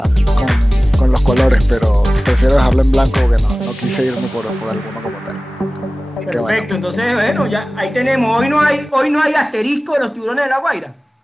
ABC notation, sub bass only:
X:1
M:4/4
L:1/16
Q:1/4=135
K:Cdor
V:1 name="Sub bass" clef=bass
z G,,, G,,, z2 G,,, G,,, G,,, z G,,, G,,, z2 G,,, G,,, z | z G,,, G,,, z2 G,,, G,,, G,,, z G,,, G,,, z2 G,,, G,,, z | z16 | z16 |
z16 |]